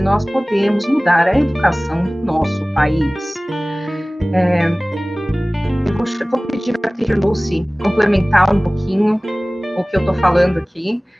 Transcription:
0.00 0.22 G1 medium
0.00 0.39 A#3 medium
0.00 0.40 F4 medium
0.00 0.40 A4 medium
0.28 0.46 C5 medium
0.48 0.62 A#4 medium
0.60 1.11 A#3 medium
0.60 1.11 F4 medium
0.60 1.12 A4 medium
0.60 0.82 C5 medium
0.84 0.98 D5 medium
0.99 1.18 C5 medium
1.19 1.34 A#4 medium
1.33 2.37 D2 medium
1.33 1.84 A#3 medium
1.33 1.84 F4 medium
1.33 1.84 A4 medium
1.33 1.53 C5 medium
1.55 1.70 D5 medium
1.72 2.06 A#4 medium
2.05 2.55 A#3 medium
2.05 2.56 F4 medium
2.05 2.56 A4 medium
2.41 2.74 G2 loud
2.41 2.78 D5 medium
2.76 3.10 C2 medium
2.76 3.27 D4 medium
2.76 3.28 D#4 medium
2.76 3.28 A#4 medium
2.76 2.98 C5 medium
3.01 3.15 A#4 medium
3.15 3.34 G4 medium
3.36 3.50 F4 medium
3.48 3.99 D#3 medium
3.48 3.99 D4 medium
3.48 3.85 D4 medium
3.48 4.00 A#4 medium
3.88 4.21 D#4 medium
4.20 5.25 G2 loud
4.20 4.71 D4 medium
4.20 4.71 D#4 medium
4.20 4.72 A#4 medium
4.60 4.78 D5 medium
4.80 4.95 C5 medium
4.92 5.43 D4 medium
4.92 5.43 D#4 medium
4.92 5.44 A#4 medium
4.97 5.14 A#4 medium
5.17 5.31 G4 medium
5.29 5.62 A1 loud
5.34 5.51 F4 medium
5.54 5.67 D4 medium
5.64 5.97 G1 medium
5.64 6.15 A#3 medium
5.64 6.15 F4 medium
5.64 6.15 A4 medium
5.69 5.86 C4 medium
5.89 6.03 A#3 medium
6.05 7.43 A#3 medium
6.36 6.87 A#3 medium
6.36 6.87 F4 medium
6.36 6.87 A4 medium
7.08 8.12 D2 loud
7.08 7.59 A#3 medium
7.08 7.59 F4 medium
7.08 7.59 G4 loud
7.79 8.30 A#3 medium
7.79 8.31 F4 medium
7.79 8.31 A4 medium
7.84 9.22 D5 loud
8.16 8.49 G1 loud
8.51 8.85 G1 medium
8.51 9.02 A#3 medium
8.51 9.03 F4 medium
8.51 9.03 A4 medium
9.23 9.74 A#3 medium
9.23 9.75 F4 medium
9.23 9.75 A4 medium
9.28 9.61 C5 medium
9.63 9.97 D5 medium
9.95 10.65 D2 medium
9.95 10.46 A#3 medium
9.95 10.46 F4 medium
9.95 10.47 A4 medium
9.95 10.17 C5 medium
10.18 10.33 A#4 medium
10.35 10.65 G4 medium

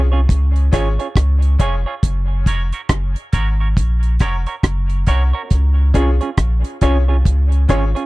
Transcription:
0.00 0.27 C2 medium
0.12 0.20 C#4 soft
0.12 0.20 F4 medium
0.12 0.20 G#4 medium
0.12 0.19 C#5 medium
0.29 0.71 C#2 medium
0.29 kick loud
0.29 closed hi-hat medium
0.56 closed hi-hat soft
0.72 0.98 G#1 medium
0.72 0.90 C#4 medium
0.72 0.87 C#4 medium
0.72 0.91 F4 medium
0.72 0.87 F4 medium
0.72 0.91 G#4 medium
0.72 0.88 G#4 medium
0.72 0.91 C#5 loud
0.72 0.88 C#5 medium
0.72 kick medium
0.72 cross-stick medium
0.72 closed hi-hat medium
0.99 1.07 C#4 soft
0.99 1.07 F4 soft
0.99 1.06 G#4 soft
0.99 1.07 G#4 soft
0.99 1.06 C#5 soft
0.99 1.06 C#5 medium
0.99 closed hi-hat soft
1.16 1.57 C#2 loud
1.16 kick loud
1.16 cross-stick loud
1.16 closed hi-hat medium
1.42 closed hi-hat soft
1.59 1.85 F1 medium
1.59 1.77 C#4 medium
1.59 1.74 C#4 medium
1.59 1.78 F4 medium
1.59 1.74 F4 medium
1.59 1.78 G#4 medium
1.59 1.75 G#4 medium
1.59 1.78 C#5 medium
1.59 1.75 C#5 medium
1.59 kick medium
1.59 closed hi-hat medium
1.86 1.94 C#4 medium
1.86 1.94 F4 medium
1.86 1.93 G#4 soft
1.86 1.94 G#4 medium
1.86 1.93 C#5 soft
1.86 1.93 C#5 medium
2.03 2.45 F#1 loud
2.03 kick loud
2.03 closed hi-hat medium
2.46 2.72 F1 medium
2.46 2.65 C#4 medium
2.46 2.61 C#4 medium
2.46 2.65 F#4 medium
2.46 2.62 F#4 medium
2.46 2.65 A#4 medium
2.46 2.62 A#4 medium
2.46 2.65 C#5 medium
2.46 2.62 C#5 medium
2.46 kick medium
2.46 closed hi-hat medium
2.73 2.81 C#4 medium
2.73 2.81 F#4 medium
2.73 2.81 A#4 medium
2.73 2.80 C#5 medium
2.73 closed hi-hat soft
2.89 3.15 F#1 medium
2.89 kick loud
2.89 cross-stick loud
2.89 closed hi-hat medium
3.16 closed hi-hat medium
3.33 3.75 G#1 loud
3.33 3.48 C#4 medium
3.33 3.52 C#4 medium
3.33 3.52 F#4 medium
3.33 3.48 F#4 medium
3.33 3.52 A#4 medium
3.33 3.48 A#4 medium
3.33 3.52 C#5 medium
3.33 3.48 C#5 medium
3.33 kick medium
3.33 closed hi-hat medium
3.60 3.68 C#4 soft
3.60 3.68 F#4 soft
3.60 3.68 A#4 soft
3.60 3.68 C#5 medium
3.77 4.19 A#1 medium
3.77 kick loud
3.77 closed hi-hat medium
4.03 closed hi-hat soft
4.19 4.46 F1 medium
4.19 4.39 C#4 medium
4.19 4.35 C#4 medium
4.19 4.39 F#4 medium
4.19 4.36 F#4 medium
4.19 4.39 A#4 medium
4.19 4.36 A#4 medium
4.19 4.39 C#5 loud
4.19 4.36 C#5 medium
4.19 kick medium
4.19 cross-stick medium
4.19 closed hi-hat medium
4.46 4.55 C#4 medium
4.46 4.55 F#4 soft
4.46 4.55 A#4 medium
4.46 4.54 A#4 soft
4.46 4.54 C#5 medium
4.46 4.54 C#5 soft
4.46 closed hi-hat soft
4.63 5.05 F#1 loud
4.63 kick loud
4.63 cross-stick loud
4.63 closed hi-hat medium
4.90 closed hi-hat soft
5.07 5.33 C2 medium
5.07 5.22 C#4 medium
5.07 5.26 C#4 medium
5.07 5.26 F#4 medium
5.07 5.22 F#4 medium
5.07 5.26 A#4 medium
5.07 5.22 A#4 medium
5.07 5.26 C#5 medium
5.07 5.23 C#5 medium
5.07 kick medium
5.07 closed hi-hat medium
5.33 5.42 C#4 medium
5.33 5.42 F#4 medium
5.33 5.41 A#4 medium
5.33 5.41 A#4 soft
5.33 5.41 C#5 medium
5.33 5.41 C#5 soft
5.50 5.93 C#2 loud
5.50 kick loud
5.50 closed hi-hat medium
5.94 6.20 C2 medium
5.94 6.09 C#4 medium
5.94 6.13 C#4 medium
5.94 6.13 F4 medium
5.94 6.09 F4 medium
5.94 6.09 G#4 medium
5.94 6.13 G#4 medium
5.94 6.13 C#5 medium
5.94 6.10 C#5 medium
5.94 kick medium
5.94 closed hi-hat medium
6.21 6.29 C#4 soft
6.21 6.29 F4 medium
6.21 6.29 G#4 medium
6.21 6.28 C#5 medium
6.21 closed hi-hat soft
6.37 6.64 A#1 medium
6.37 kick medium
6.37 cross-stick medium
6.37 closed hi-hat medium
6.64 closed hi-hat medium
6.81 7.23 C2 medium
6.81 7.00 C#4 medium
6.81 6.96 C#4 medium
6.81 7.00 F4 medium
6.81 6.97 F4 medium
6.81 7.00 G#4 medium
6.81 6.97 G#4 medium
6.81 7.01 C#5 medium
6.81 6.97 C#5 medium
6.81 kick medium
6.81 closed hi-hat medium
7.08 7.16 C#4 medium
7.08 7.16 F4 medium
7.08 7.16 G#4 medium
7.08 7.16 C#5 medium
7.25 7.67 C#2 medium
7.25 kick loud
7.25 closed hi-hat medium
7.52 closed hi-hat soft
7.68 7.95 G#1 medium
7.68 7.87 C#4 medium
7.68 7.83 C#4 medium
7.68 7.87 F4 medium
7.68 7.84 F4 medium
7.68 7.87 G#4 medium
7.68 7.84 G#4 medium
7.68 7.87 C#5 loud
7.68 7.84 C#5 medium
7.68 kick medium
7.68 cross-stick medium
7.68 closed hi-hat medium
7.95 8.03 C#4 soft
7.95 8.03 F4 medium
7.95 8.02 G#4 soft
7.95 8.03 G#4 medium
7.95 8.03 C#5 medium
7.95 8.02 C#5 soft
7.95 closed hi-hat soft

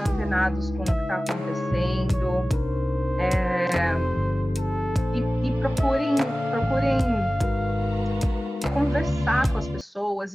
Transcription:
0.00 0.43 G#4 loud
0.05 0.84 C#2 medium
0.05 1.15 C#3 medium
0.05 1.15 G#3 medium
0.05 1.16 D#4 medium
0.05 1.16 E4 medium
0.05 1.16 B4 medium
0.05 kick medium
0.05 closed hi-hat medium
0.86 1.26 E5 medium
0.86 muted fingered electric bass stroke soft
0.86 kick medium
0.86 closed hi-hat medium
1.26 2.38 C#3 medium
1.26 2.38 G#3 medium
1.26 2.38 D#4 medium
1.26 2.38 E4 medium
1.26 2.39 G#4 medium
1.26 2.07 C#5 medium
1.26 clap loud
1.26 closed hi-hat medium
1.71 2.07 B1 medium
2.09 2.47 B1 medium
2.09 2.49 C#5 medium
2.09 kick medium
2.09 closed hi-hat medium
2.51 3.29 C2 loud
2.51 3.60 C3 medium
2.51 3.61 C4 medium
2.51 3.61 D4 medium
2.51 3.61 D#4 medium
2.51 3.61 A#4 medium
2.51 4.52 C5 loud
2.51 kick medium
2.51 closed hi-hat medium
3.31 muted fingered electric bass stroke soft
3.31 kick medium
3.31 closed hi-hat medium
3.72 4.11 F1 medium
3.72 4.82 F3 medium
3.72 4.83 C4 medium
3.72 4.83 D#4 medium
3.72 4.83 G4 medium
3.72 4.84 A4 medium
3.72 clap loud
3.72 closed hi-hat medium
4.16 4.93 G1 medium
4.56 5.48 A4 medium
4.56 closed hi-hat medium
4.95 5.74 A#1 loud
4.95 6.05 A#2 medium
4.95 7.38 A#3 medium
4.95 6.05 A#3 medium
4.95 7.38 D4 medium
4.95 6.06 D4 medium
4.95 7.38 A4 medium
4.95 6.06 A4 medium
4.95 6.06 C5 medium
4.95 kick loud
4.95 closed hi-hat medium
5.77 6.22 E5 loud
5.77 muted fingered electric bass stroke soft
5.77 kick medium
5.77 closed hi-hat medium
6.17 7.28 D3 medium
6.17 7.28 A#3 medium
6.17 7.28 D4 medium
6.17 7.28 A4 medium
6.17 7.29 D5 medium
6.17 9.05 F5 loud
6.17 clap loud
6.17 closed hi-hat medium
6.62 7.02 A1 medium
6.99 7.37 G1 loud
6.99 kick medium
6.99 closed hi-hat medium
7.40 8.19 G#1 loud
7.40 8.61 G#3 medium
7.40 8.50 G#3 medium
7.40 8.61 B3 medium
7.40 8.51 D#4 medium
7.40 8.62 F#4 medium
7.40 8.51 F#4 medium
7.40 8.51 A#4 medium
7.40 8.51 B4 loud
7.40 8.61 A#5 medium
7.40 kick medium
7.40 closed hi-hat medium
8.21 muted fingered electric bass stroke soft
8.21 kick medium
8.21 closed hi-hat medium
8.62 9.01 C#2 loud
8.62 9.81 C#3 medium
8.62 9.73 C#3 medium
8.62 9.81 B3 medium
8.62 9.73 C#4 medium
8.62 9.81 F4 medium
8.62 9.73 F4 medium
8.62 9.74 B4 medium
8.62 9.81 D5 medium
8.62 9.74 D5 medium
8.62 clap loud
8.62 closed hi-hat medium
9.06 9.81 D2 medium
9.44 kick medium
9.44 closed hi-hat medium

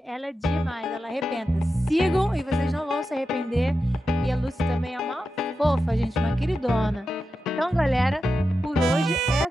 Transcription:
0.44 0.66 E2 medium
0.44 0.60 B3 medium
0.44 0.60 D4 medium
0.44 0.61 G#4 medium
0.70 muted clean electric guitar stroke soft
0.83 0.96 D4 soft
0.83 0.96 G#4 soft
0.96 muted clean electric guitar stroke soft
1.10 muted clean electric guitar stroke soft
1.22 1.36 B3 medium
1.22 1.36 D4 medium
1.22 1.35 G#4 medium
1.36 muted clean electric guitar stroke soft
1.48 1.70 E2 medium
1.61 muted clean electric guitar stroke soft
1.74 1.85 B1 medium
1.88 muted clean electric guitar stroke soft
1.88 muted fingered electric bass stroke soft
2.00 2.12 E2 medium
2.00 2.16 B3 medium
2.00 2.16 D4 medium
2.00 2.17 G#4 medium
2.14 2.36 B1 medium
2.26 muted clean electric guitar stroke soft
2.39 muted clean electric guitar stroke soft
2.52 2.74 E2 medium
2.52 2.68 B3 medium
2.52 2.68 D4 medium
2.52 2.69 G#4 medium
2.78 muted clean electric guitar stroke soft
2.91 3.03 D4 soft
2.91 3.03 G#4 medium
3.03 muted clean electric guitar stroke soft
3.17 muted clean electric guitar stroke soft
3.30 3.44 B3 medium
3.30 3.43 D4 medium
3.30 3.42 G#4 medium
3.43 muted clean electric guitar stroke soft
3.56 3.78 E2 loud
3.68 muted clean electric guitar stroke soft
3.82 3.93 B1 medium
3.95 muted clean electric guitar stroke soft
4.08 4.19 E2 medium
4.08 4.24 B3 medium
4.08 4.25 D4 medium
4.08 4.25 G#4 medium
4.22 4.43 B1 medium
4.34 muted clean electric guitar stroke soft
4.47 muted fingered electric bass stroke soft
4.47 muted clean electric guitar stroke soft
4.60 4.82 E2 medium
4.60 4.76 B3 medium
4.60 4.76 D4 medium
4.60 4.77 G#4 medium
4.86 muted clean electric guitar stroke soft
4.99 5.11 D4 soft
4.99 5.12 G#4 medium
5.12 muted clean electric guitar stroke soft
5.26 muted clean electric guitar stroke soft
5.38 5.52 B3 medium
5.38 5.51 D4 medium
5.38 5.50 G#4 medium
5.51 muted clean electric guitar stroke soft
5.65 5.86 E2 medium
5.78 muted clean electric guitar stroke soft
5.90 6.02 B1 medium
6.03 muted clean electric guitar stroke soft
6.16 6.28 E2 medium
6.16 6.32 B3 medium
6.16 6.33 D4 medium
6.16 6.33 G#4 medium
6.30 6.52 B1 medium
6.43 muted clean electric guitar stroke soft
6.56 muted clean electric guitar stroke soft
6.56 muted fingered electric bass stroke soft
6.69 6.90 B1 medium
6.69 6.85 F#3 medium
6.69 6.85 A3 medium
6.69 6.85 D#4 medium
6.94 muted clean electric guitar stroke soft
7.08 7.20 A3 soft
7.08 7.20 D#4 medium
7.20 muted clean electric guitar stroke soft
7.34 muted clean electric guitar stroke soft
7.46 7.60 F#3 medium
7.46 7.59 A3 medium
7.46 7.58 D#4 medium
7.59 muted clean electric guitar stroke soft
7.72 7.94 B1 medium
7.86 muted clean electric guitar stroke soft
7.98 8.10 F#2 medium
8.12 muted clean electric guitar stroke soft
8.12 muted fingered electric bass stroke soft
8.23 8.36 B1 medium
8.23 8.40 F#3 medium
8.23 8.40 A3 medium
8.23 8.41 D#4 medium
8.38 8.60 F#2 medium
8.50 muted clean electric guitar stroke soft
8.64 muted fingered electric bass stroke soft
8.64 muted clean electric guitar stroke soft
8.76 8.87 E2 medium
8.76 8.90 G#3 medium
8.76 8.89 B3 medium
8.76 8.89 D4 medium
8.76 8.88 G4 medium
8.81 8.95 E4 loud
8.89 9.11 E3 medium
8.89 muted clean electric guitar stroke soft
8.93 9.08 G4 medium
9.02 muted clean electric guitar stroke soft
9.06 9.34 B4 medium
9.16 muted fingered electric bass stroke soft
9.27 9.39 B1 medium
9.27 muted clean electric guitar stroke soft
9.32 9.43 D5 medium
9.41 9.45 D4 soft
9.41 9.45 G4 medium

